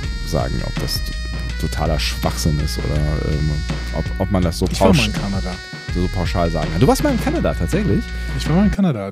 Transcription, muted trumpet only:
X:1
M:4/4
L:1/16
Q:"Swing 16ths" 1/4=82
K:Ebm
V:1 name="Muted trumpet"
B4 e4 c2 B4 A2 | G8- G z F G4- G | A2 B4 A2 G8 |]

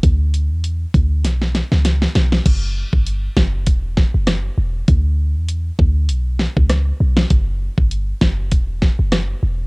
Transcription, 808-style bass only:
X:1
M:4/4
L:1/16
Q:"Swing 16ths" 1/4=99
K:Bm
V:1 name="808-style bass" clef=bass
D,,3 E,,3 D,,2 B,,,3 C,,3 B,,,2 | F,,,3 G,,,3 F,,,2 E,,,3 F,,,3 E,,,2 | D,,3 E,,3 D,,2 B,,,3 C,,3 B,,,2 | F,,,3 G,,,3 F,,,2 E,,,3 F,,,3 E,,,2 |]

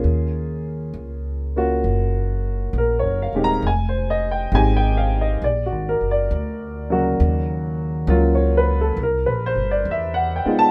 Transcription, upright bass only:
X:1
M:4/4
L:1/8
Q:"Swing" 1/4=68
K:Ebm
V:1 name="Upright bass" clef=bass
E,,2 D,,2 G,,,2 (3B,,, G,,, E,,, | F,,,2 A,,,2 (3B,,, A,,, ^F,,, =D,,2 | E,,2 D,,2 (3=C,, B,,, =G,,, =E,, z |]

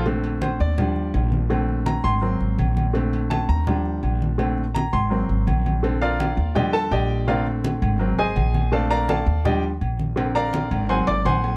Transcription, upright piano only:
X:1
M:4/4
L:1/8
Q:1/4=166
K:Bb
V:1 name="Upright piano"
z2 c d3 z2 | z2 b c'3 z2 | z2 a b3 z2 | z2 b c'3 z2 |
z [FBdf]3 [Gdeg] [Aa] [Gdeg]2 | [FBdf] z4 [_Ace_a]3 | [Adfa] [Bdfb] [Adfa]2 [Gdeg] z3 | z [Bdfb]3 [c_g_ac'] [dd'] [cgac']2 |]
V:2 name="Upright piano"
[D,A,C]4 [F,G,D]4 | [D,A,C]4 [_G,B,C]4 | [D,A,C]4 [F,G,D]4 | [D,A,C] z3 [_G,B,C]4 |
[D,CA]3 z [D,F,G,]4 | [D,A,C]4 [_G,B,C] z3 | [D,A,C]3 z [F,G,D] z3 | [D,B,C]4 [_G,B,C]4 |]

